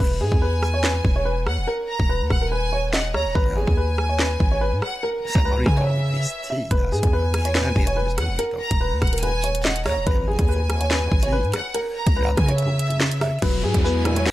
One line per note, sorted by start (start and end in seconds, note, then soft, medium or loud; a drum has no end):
0.00 0.22 E1 loud
0.00 0.19 B4 loud
0.20 0.31 G#2 loud
0.20 0.40 G#4 medium
0.20 1.42 G#5 medium
0.32 1.02 E2 loud
0.32 kick medium
0.42 0.72 B4 medium
0.63 cross-stick loud
0.74 0.83 C#5 medium
0.84 1.14 B4 medium
0.84 snare loud
0.84 clap medium
1.05 1.48 E1 loud
1.05 kick medium
1.16 1.25 C#5 medium
1.25 1.45 B4 medium
1.46 1.59 E2 loud
1.46 1.67 F#5 medium
1.46 cross-stick loud
1.58 1.67 E1 loud
1.67 2.07 A#4 loud
1.88 2.28 A#5 medium
2.00 2.22 D#1 loud
2.00 kick medium
2.09 2.40 B4 medium
2.21 2.30 D#2 loud
2.30 3.16 D#1 loud
2.30 2.51 F#5 medium
2.30 kick medium
2.30 cross-stick loud
2.41 2.51 A#4 medium
2.51 2.71 B4 medium
2.51 2.91 G#5 medium
2.72 2.92 C#5 medium
2.93 3.13 D#5 medium
2.93 3.13 F#5 medium
2.93 snare loud
2.93 clap loud
3.14 3.27 D#2 loud
3.14 3.34 C#5 medium
3.14 3.34 A#5 medium
3.14 cross-stick loud
3.25 3.35 D#1 loud
3.35 3.66 G#1 loud
3.35 3.55 B4 loud
3.35 kick loud
3.56 3.76 G#4 medium
3.56 4.78 G#5 medium
3.67 4.37 D#2 loud
3.67 kick medium
3.77 4.07 B4 medium
3.98 cross-stick loud
4.09 4.18 C#5 medium
4.19 4.49 B4 medium
4.19 snare loud
4.19 clap medium
4.40 4.74 G#1 loud
4.40 kick medium
4.51 4.61 C#5 medium
4.61 4.81 B4 medium
4.72 4.82 G#2 loud
4.82 5.02 F#5 medium
4.82 cross-stick loud
5.03 5.43 A#4 loud
5.24 5.64 A#5 medium
5.35 5.65 C#2 loud
5.35 kick medium
5.45 5.75 B4 medium
5.66 6.26 C#3 loud
5.66 5.86 G#5 medium
5.66 kick medium
5.66 cross-stick loud
5.77 6.46 C#5 medium
5.87 6.67 E5 medium
6.50 6.70 E5 medium
6.71 6.93 E1 loud
6.71 6.91 B4 loud
6.71 kick loud
6.71 closed hi-hat medium
6.92 7.02 G#2 loud
6.92 7.12 G#4 medium
6.92 8.14 G#5 medium
7.03 7.73 E2 loud
7.03 kick medium
7.03 closed hi-hat medium
7.13 7.43 B4 medium
7.34 cross-stick loud
7.34 closed hi-hat medium
7.45 7.54 C#5 medium
7.45 closed hi-hat medium
7.55 7.85 B4 medium
7.55 snare loud
7.55 clap medium
7.76 8.19 E1 loud
7.76 kick medium
7.87 7.96 C#5 medium
7.87 closed hi-hat medium
7.97 8.16 B4 medium
8.18 8.30 E2 loud
8.18 8.38 F#5 medium
8.18 cross-stick loud
8.18 closed hi-hat medium
8.29 8.38 E1 loud
8.39 8.78 A#4 loud
8.39 closed hi-hat medium
8.60 8.99 A#5 medium
8.71 8.93 D#1 loud
8.71 kick medium
8.71 closed hi-hat medium
8.81 9.11 B4 medium
8.92 9.01 D#2 loud
9.02 9.87 D#1 loud
9.02 9.22 F#5 medium
9.02 kick medium
9.02 cross-stick loud
9.02 closed hi-hat soft
9.07 closed hi-hat medium
9.13 9.22 A#4 medium
9.13 closed hi-hat medium
9.18 closed hi-hat medium
9.22 9.42 B4 medium
9.22 9.62 G#5 medium
9.22 closed hi-hat medium
9.44 9.63 C#5 medium
9.44 closed hi-hat medium
9.55 closed hi-hat medium
9.65 9.84 D#5 medium
9.65 9.85 F#5 medium
9.65 snare loud
9.65 clap loud
9.76 closed hi-hat medium
9.85 9.98 D#2 loud
9.85 10.05 C#5 medium
9.85 10.06 A#5 medium
9.85 cross-stick loud
9.85 open hi-hat medium
9.97 10.06 D#1 loud
10.07 10.37 G#1 loud
10.07 10.26 B4 loud
10.07 kick loud
10.07 closed hi-hat medium
10.28 10.47 G#4 medium
10.28 11.50 G#5 medium
10.39 11.09 D#2 loud
10.39 kick loud
10.39 closed hi-hat medium
10.49 10.79 B4 medium
10.70 cross-stick loud
10.70 closed hi-hat medium
10.80 10.90 C#5 medium
10.80 closed hi-hat medium
10.91 11.21 B4 medium
10.91 snare loud
10.91 clap medium
11.12 11.45 G#1 loud
11.12 kick medium
11.23 11.32 C#5 medium
11.23 closed hi-hat medium
11.32 11.52 B4 medium
11.44 11.53 G#2 loud
11.53 11.74 F#5 medium
11.53 cross-stick loud
11.53 closed hi-hat medium
11.74 12.14 A#4 loud
11.74 closed hi-hat medium
11.96 12.35 A#5 medium
12.07 12.36 C#2 loud
12.07 kick medium
12.07 closed hi-hat medium
12.16 12.47 B4 medium
12.37 13.38 C#3 loud
12.37 12.57 G#5 medium
12.37 kick medium
12.37 cross-stick loud
12.37 closed hi-hat medium
12.48 13.17 C#5 medium
12.48 closed hi-hat medium
12.58 13.38 E5 medium
12.58 closed hi-hat medium
12.79 closed hi-hat medium
12.90 closed hi-hat soft
13.00 snare loud
13.00 clap medium
13.11 closed hi-hat medium
13.21 13.41 E5 medium
13.21 cross-stick loud
13.21 open hi-hat medium
13.42 13.65 E1 loud
13.42 14.30 F#3 loud
13.42 14.30 F#3 medium
13.42 14.30 G#3 medium
13.42 14.30 E4 medium
13.42 13.62 B4 loud
13.42 kick loud
13.42 closed hi-hat medium
13.42 crash loud
13.42 downlifter medium
13.63 13.74 G#2 loud
13.63 13.83 G#4 medium
13.63 14.30 G#5 medium
13.74 14.30 E2 loud
13.74 kick medium
13.74 closed hi-hat medium
13.84 14.30 B3 medium
13.84 14.15 B4 loud
14.05 14.30 E4 medium
14.05 cross-stick loud
14.05 closed hi-hat medium
14.16 14.26 C#5 medium
14.16 closed hi-hat medium
14.26 14.30 F#4 loud
14.26 14.30 B4 medium
14.26 snare loud
14.26 clap medium